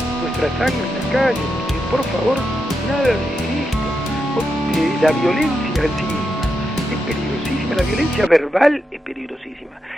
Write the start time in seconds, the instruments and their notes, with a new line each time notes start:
Already playing: distorted electric guitar E3 B3, bass clarinet B3
0.00 distorted electric guitar B3 E4 G4 B4, ride
0.33 picked electric bass E1, distorted electric guitar E3 B3 E4 G4 B4, ride
0.67 bass clarinet G3, distorted electric guitar B3 E4 G4 B4, snare, ride
1.00 picked electric bass D2, distorted electric guitar E3 B3 E4 G4 B4, bass clarinet G3, ride
1.36 picked electric bass E1, bass clarinet F#3, distorted electric guitar B3 E4 G4 B4, ride
1.69 picked electric bass E1, distorted electric guitar E3 B3 E4 G4 B4, kick, ride
2.03 picked electric bass A1, bass clarinet G3, distorted electric guitar B3 E4 G4 B4, ride
2.36 picked electric bass E1, distorted electric guitar E3 B3 E4 G4 B4, bass clarinet A3, ride
2.70 picked electric bass E1, bass clarinet G3, distorted electric guitar B3 E4 G4 B4, snare, ride
3.04 picked electric bass E1, distorted electric guitar E3 B3 E4 G4 B4, ride
3.38 picked electric bass E2, distorted electric guitar B3 E4 G4 B4, ride
3.72 picked electric bass D2, distorted electric guitar D3 F#3 A3 D4 F#4, bass clarinet A3, kick, ride
4.05 distorted electric guitar A3 D4 F#4, bass clarinet C#4, ride
4.39 picked electric bass D2, distorted electric guitar F#3 A3 D4 F#4, bass clarinet D4, ride
4.73 distorted electric guitar A3 D4 F#4, snare, ride
5.07 picked electric bass B2, distorted electric guitar F#3 A3 D4 F#4, bass clarinet C#4, ride
5.41 picked electric bass D2, distorted electric guitar A3 D4 F#4, bass clarinet B3, ride
5.74 picked electric bass D2, distorted electric guitar D3 F#3 A3 D4 F#4, bass clarinet A3, kick, ride
6.08 picked electric bass G2, distorted electric guitar A3 D4 F#4, ride
6.41 picked electric bass D2, distorted electric guitar F#3 A3 D4 F#4, kick, ride
6.76 picked electric bass D2, distorted electric guitar A3 D4 F#4, snare, ride
7.10 picked electric bass D2, distorted electric guitar F#3 A3 D4 F#4, ride
7.44 picked electric bass D#2, distorted electric guitar A3 D4 F#4, ride
7.71 bass clarinet A3
7.78 picked electric bass E1, distorted electric guitar E3 B3 E4 G4, bass clarinet B3, kick, crash
8.11 distorted electric guitar B3 E4 G4, ride